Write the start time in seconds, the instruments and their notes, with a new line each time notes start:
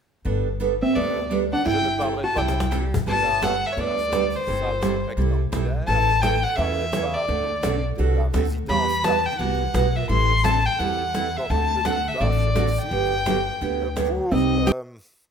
0.25 upright bass G1, steel-string acoustic guitar G3 B3 D4 A4
0.60 steel-string acoustic guitar G3 B3 D4 A4, cajon slap
0.82 hollow-body jazz guitar C4, fiddle E5
0.95 upright bass D2, steel-string acoustic guitar G3 B3 D4 A4, fiddle D5
1.31 steel-string acoustic guitar G3 B3 D4 A4, cajon slap
1.53 hollow-body jazz guitar D4, fiddle F#5
1.66 upright bass G1, steel-string acoustic guitar G3 C4 E4 A4, fiddle G5
2.01 steel-string acoustic guitar G3 C4 E4 A4, cajon slap
2.23 hollow-body jazz guitar F#4, fiddle A5
2.36 upright bass C2, steel-string acoustic guitar G3 C4 E4 A4, fiddle G5, cajon slap
2.48 cajon slap
2.60 cajon slap
2.71 steel-string acoustic guitar G3 C4 E4 A4, cajon slap
2.94 cajon bass
3.06 upright bass G1, steel-string acoustic guitar G3 B3 D4 A4, fiddle A5
3.42 steel-string acoustic guitar G3 B3 D4 A4, fiddle F#5, cajon slap
3.66 fiddle E5
3.73 fiddle C#5
3.77 upright bass D2, steel-string acoustic guitar G3 B3 D4 A4, fiddle D5
4.12 steel-string acoustic guitar G3 B3 D4 A4, cajon slap
4.36 fiddle C5
4.47 upright bass G1, steel-string acoustic guitar G3 C4 E4 A4
4.81 steel-string acoustic guitar G3 C4 E4 A4, cajon slap
5.17 upright bass C2, steel-string acoustic guitar G3 C4 E4 A4
5.52 upright bass B1, steel-string acoustic guitar G3 C4 E4 A4, cajon slap
5.87 upright bass A1, steel-string acoustic guitar C#3 E3 A3 C#4 A4, fiddle A5
6.22 steel-string acoustic guitar C#3 E3 A3 C#4 A4, fiddle G5, cajon slap
6.44 fiddle F#5
6.56 upright bass E2, steel-string acoustic guitar C#3 E3 A3 C#4 A4, fiddle E5
6.92 steel-string acoustic guitar C#3 E3 A3 C#4 A4, cajon slap
7.13 fiddle D5
7.28 upright bass D2, steel-string acoustic guitar D3 A3 C4 F#4 A4
7.63 upright bass B1, steel-string acoustic guitar D3 A3 C4 F#4 A4, cajon slap
7.98 upright bass C2, steel-string acoustic guitar D3 A3 C4 F#4 A4
8.33 upright bass D2, steel-string acoustic guitar D3 A3 C4 F#4 A4, cajon slap
8.68 upright bass E2, steel-string acoustic guitar E3 G3 B3 F#4, fiddle B5
9.03 steel-string acoustic guitar E3 G3 B3 F#4, fiddle A5, cajon slap
9.26 fiddle G5
9.39 upright bass C2, steel-string acoustic guitar E3 G3 B3 F#4, fiddle F#5
9.74 upright bass B1, steel-string acoustic guitar E3 G3 B3 F#4, cajon slap
9.96 fiddle E5
10.09 upright bass A1, steel-string acoustic guitar E3 G3 C4 E4 A4, fiddle C6
10.43 steel-string acoustic guitar E3 G3 C4 E4 A4, fiddle A5, cajon slap
10.66 fiddle G5
10.79 upright bass E2, steel-string acoustic guitar E3 G3 C4 E4 A4, fiddle F#5
11.14 steel-string acoustic guitar E3 G3 C4 E4 A4, cajon slap
11.37 fiddle E5
11.50 upright bass D2, steel-string acoustic guitar D3 A3 C4 F#4 A4, fiddle A5
11.85 steel-string acoustic guitar D3 A3 C4 F#4 A4, fiddle F#5, cajon slap
12.08 fiddle E5
12.20 upright bass A1, steel-string acoustic guitar D3 A3 C4 F#4 A4, fiddle D5
12.55 steel-string acoustic guitar D3 A3 C4 F#4 A4, cajon slap
12.79 fiddle G5
12.91 upright bass G1, steel-string acoustic guitar D3 F#3 B3 D4 G4
13.26 steel-string acoustic guitar D3 F#3 B3 D4 G4, cajon slap
13.61 upright bass D2, steel-string acoustic guitar D3 F#3 B3 D4 G4
13.96 steel-string acoustic guitar D3 F#3 B3 D4 G4, cajon slap
14.31 upright bass C2, steel-string acoustic guitar C3 G3 C4 D#4 G4, fiddle D#5
14.66 steel-string acoustic guitar C3 G3 C4 D#4 G4, fiddle G5, cajon slap